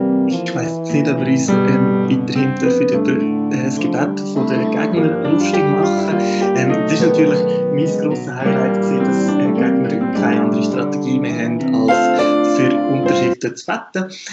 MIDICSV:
0, 0, Header, 1, 4, 480
1, 0, Start_track
1, 0, Key_signature, -1, "minor"
1, 0, Tempo, 578035
1, 1220, Time_signature, 3, 2, 24, 8
1, 11078, End_track
2, 0, Start_track
2, 0, Title_t, "Grand piano"
2, 0, Program_c, 0, 0
2, 0, Note_on_c, 0, 52, 48
2, 0, Note_on_c, 0, 58, 65
2, 473, Note_off_c, 0, 58, 0
2, 482, Note_off_c, 0, 52, 0
2, 1232, Note_on_c, 0, 55, 97
2, 1250, Note_on_c, 0, 47, 64
2, 1671, Note_off_c, 0, 55, 0
2, 1920, Note_off_c, 0, 47, 0
2, 1955, Note_on_c, 0, 60, 88
2, 2191, Note_on_c, 0, 59, 78
2, 2193, Note_off_c, 0, 60, 0
2, 2431, Note_off_c, 0, 59, 0
2, 2436, Note_on_c, 0, 57, 68
2, 2450, Note_on_c, 0, 50, 54
2, 3354, Note_off_c, 0, 57, 0
2, 3361, Note_off_c, 0, 50, 0
2, 4121, Note_on_c, 0, 58, 78
2, 4131, Note_on_c, 0, 53, 55
2, 4357, Note_off_c, 0, 58, 0
2, 4357, Note_on_c, 0, 62, 91
2, 4471, Note_off_c, 0, 62, 0
2, 4482, Note_on_c, 0, 65, 70
2, 4594, Note_off_c, 0, 65, 0
2, 4596, Note_on_c, 0, 67, 94
2, 4802, Note_off_c, 0, 53, 0
2, 4811, Note_off_c, 0, 67, 0
2, 4837, Note_on_c, 0, 65, 86
2, 4951, Note_off_c, 0, 65, 0
2, 4958, Note_on_c, 0, 64, 79
2, 5061, Note_off_c, 0, 64, 0
2, 5081, Note_on_c, 0, 65, 78
2, 5317, Note_off_c, 0, 65, 0
2, 5326, Note_on_c, 0, 67, 81
2, 5436, Note_off_c, 0, 67, 0
2, 5438, Note_on_c, 0, 65, 79
2, 5552, Note_off_c, 0, 65, 0
2, 5555, Note_on_c, 0, 57, 62
2, 5561, Note_on_c, 0, 63, 83
2, 5774, Note_off_c, 0, 63, 0
2, 5809, Note_on_c, 0, 59, 84
2, 5812, Note_on_c, 0, 51, 56
2, 6233, Note_off_c, 0, 57, 0
2, 6719, Note_off_c, 0, 59, 0
2, 6720, Note_off_c, 0, 51, 0
2, 7018, Note_on_c, 0, 58, 86
2, 7019, Note_on_c, 0, 55, 63
2, 7473, Note_on_c, 0, 60, 86
2, 7491, Note_off_c, 0, 58, 0
2, 7684, Note_off_c, 0, 55, 0
2, 7688, Note_off_c, 0, 60, 0
2, 7706, Note_on_c, 0, 62, 94
2, 7825, Note_off_c, 0, 62, 0
2, 7841, Note_on_c, 0, 57, 71
2, 7949, Note_on_c, 0, 58, 74
2, 7952, Note_off_c, 0, 57, 0
2, 8279, Note_off_c, 0, 58, 0
2, 8311, Note_on_c, 0, 60, 81
2, 8416, Note_off_c, 0, 60, 0
2, 8429, Note_on_c, 0, 62, 76
2, 8440, Note_on_c, 0, 55, 58
2, 9352, Note_off_c, 0, 62, 0
2, 9358, Note_off_c, 0, 55, 0
2, 9868, Note_on_c, 0, 77, 105
2, 9886, Note_on_c, 0, 72, 82
2, 9887, Note_on_c, 0, 69, 78
2, 9888, Note_on_c, 0, 65, 70
2, 10089, Note_off_c, 0, 77, 0
2, 10099, Note_off_c, 0, 69, 0
2, 10099, Note_off_c, 0, 72, 0
2, 10100, Note_off_c, 0, 65, 0
2, 10119, Note_on_c, 0, 74, 110
2, 10129, Note_on_c, 0, 65, 77
2, 10134, Note_on_c, 0, 62, 75
2, 10799, Note_off_c, 0, 74, 0
2, 10803, Note_off_c, 0, 65, 0
2, 10806, Note_off_c, 0, 62, 0
2, 10843, Note_on_c, 0, 72, 87
2, 10855, Note_on_c, 0, 65, 67
2, 10857, Note_on_c, 0, 60, 72
2, 11078, Note_off_c, 0, 60, 0
2, 11078, Note_off_c, 0, 65, 0
2, 11078, Note_off_c, 0, 72, 0
2, 11078, End_track
3, 0, Start_track
3, 0, Title_t, "French horn"
3, 0, Program_c, 1, 60
3, 0, Note_on_c, 1, 55, 91
3, 228, Note_off_c, 1, 55, 0
3, 255, Note_on_c, 1, 53, 81
3, 498, Note_on_c, 1, 52, 90
3, 511, Note_off_c, 1, 53, 0
3, 1226, Note_on_c, 1, 50, 69
3, 1238, Note_off_c, 1, 52, 0
3, 2435, Note_off_c, 1, 50, 0
3, 2654, Note_on_c, 1, 50, 77
3, 3146, Note_on_c, 1, 53, 80
3, 3159, Note_off_c, 1, 50, 0
3, 3374, Note_on_c, 1, 55, 78
3, 3386, Note_off_c, 1, 53, 0
3, 3614, Note_on_c, 1, 57, 90
3, 3627, Note_off_c, 1, 55, 0
3, 4097, Note_off_c, 1, 57, 0
3, 4101, Note_on_c, 1, 55, 96
3, 5549, Note_on_c, 1, 54, 74
3, 5561, Note_off_c, 1, 55, 0
3, 6278, Note_off_c, 1, 54, 0
3, 6498, Note_on_c, 1, 56, 73
3, 6737, Note_on_c, 1, 54, 69
3, 6750, Note_off_c, 1, 56, 0
3, 6977, Note_off_c, 1, 54, 0
3, 6982, Note_on_c, 1, 55, 86
3, 8386, Note_off_c, 1, 55, 0
3, 8415, Note_on_c, 1, 57, 85
3, 8899, Note_on_c, 1, 50, 82
3, 8912, Note_off_c, 1, 57, 0
3, 9378, Note_on_c, 1, 52, 72
3, 9390, Note_off_c, 1, 50, 0
3, 9861, Note_off_c, 1, 52, 0
3, 9871, Note_on_c, 1, 65, 92
3, 11078, Note_off_c, 1, 65, 0
3, 11078, End_track
4, 0, Start_track
4, 0, Title_t, "Clean electric guitar"
4, 0, Program_c, 2, 27
4, 0, Note_on_c, 2, 48, 68
4, 261, Note_off_c, 2, 48, 0
4, 261, Note_on_c, 2, 52, 58
4, 745, Note_on_c, 2, 46, 61
4, 977, Note_off_c, 2, 46, 0
4, 981, Note_on_c, 2, 45, 65
4, 1190, Note_off_c, 2, 52, 0
4, 1220, Note_off_c, 2, 45, 0
4, 1223, Note_on_c, 2, 43, 66
4, 1699, Note_on_c, 2, 50, 60
4, 2177, Note_off_c, 2, 43, 0
4, 2180, Note_on_c, 2, 41, 60
4, 2418, Note_off_c, 2, 41, 0
4, 2422, Note_on_c, 2, 43, 66
4, 2659, Note_on_c, 2, 45, 67
4, 2660, Note_off_c, 2, 43, 0
4, 3119, Note_off_c, 2, 50, 0
4, 3129, Note_on_c, 2, 50, 58
4, 3138, Note_off_c, 2, 45, 0
4, 3621, Note_on_c, 2, 55, 50
4, 3626, Note_on_c, 2, 62, 55
4, 3633, Note_on_c, 2, 64, 56
4, 3846, Note_off_c, 2, 55, 0
4, 3856, Note_on_c, 2, 55, 56
4, 4074, Note_off_c, 2, 62, 0
4, 4095, Note_on_c, 2, 43, 62
4, 4106, Note_off_c, 2, 64, 0
4, 4573, Note_off_c, 2, 50, 0
4, 4583, Note_on_c, 2, 50, 55
4, 5058, Note_off_c, 2, 55, 0
4, 5068, Note_on_c, 2, 58, 55
4, 5290, Note_off_c, 2, 58, 0
4, 5300, Note_on_c, 2, 58, 58
4, 5508, Note_off_c, 2, 43, 0
4, 5511, Note_off_c, 2, 58, 0
4, 5541, Note_off_c, 2, 50, 0
4, 5542, Note_on_c, 2, 47, 66
4, 6015, Note_on_c, 2, 54, 55
4, 6495, Note_off_c, 2, 47, 0
4, 6499, Note_on_c, 2, 49, 54
4, 6734, Note_off_c, 2, 49, 0
4, 6738, Note_on_c, 2, 47, 68
4, 6946, Note_off_c, 2, 54, 0
4, 6971, Note_off_c, 2, 47, 0
4, 6975, Note_on_c, 2, 46, 66
4, 6978, Note_on_c, 2, 52, 55
4, 6984, Note_on_c, 2, 55, 52
4, 6992, Note_on_c, 2, 62, 51
4, 6996, Note_on_c, 2, 67, 70
4, 7448, Note_off_c, 2, 52, 0
4, 7451, Note_on_c, 2, 52, 66
4, 7932, Note_off_c, 2, 46, 0
4, 7935, Note_on_c, 2, 48, 65
4, 8175, Note_off_c, 2, 48, 0
4, 8178, Note_on_c, 2, 46, 67
4, 8386, Note_off_c, 2, 52, 0
4, 8398, Note_off_c, 2, 67, 0
4, 8412, Note_off_c, 2, 46, 0
4, 8415, Note_on_c, 2, 45, 66
4, 8896, Note_off_c, 2, 45, 0
4, 8898, Note_on_c, 2, 50, 63
4, 9383, Note_on_c, 2, 46, 53
4, 9622, Note_off_c, 2, 46, 0
4, 9632, Note_on_c, 2, 48, 64
4, 9657, Note_off_c, 2, 62, 0
4, 9856, Note_off_c, 2, 50, 0
4, 9861, Note_on_c, 2, 38, 66
4, 9866, Note_off_c, 2, 55, 0
4, 9866, Note_on_c, 2, 50, 62
4, 9867, Note_off_c, 2, 48, 0
4, 9875, Note_on_c, 2, 57, 64
4, 9878, Note_on_c, 2, 60, 58
4, 9884, Note_on_c, 2, 65, 65
4, 10093, Note_off_c, 2, 57, 0
4, 10096, Note_on_c, 2, 57, 59
4, 10819, Note_off_c, 2, 38, 0
4, 10822, Note_on_c, 2, 43, 67
4, 11063, Note_off_c, 2, 43, 0
4, 11078, Note_off_c, 2, 50, 0
4, 11078, Note_off_c, 2, 57, 0
4, 11078, Note_off_c, 2, 60, 0
4, 11078, Note_off_c, 2, 65, 0
4, 11078, End_track
0, 0, End_of_file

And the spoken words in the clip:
Ich weiß nicht, ob wir uns ähm, weiterhin dürfen über äh, das Gebet der Gegner lustig machen. Ähm, das ist natürlich mein grosses Highlight gewesen, dass äh, Gegner keine andere Strategie mehr haben, als für Unterschriften zu beten.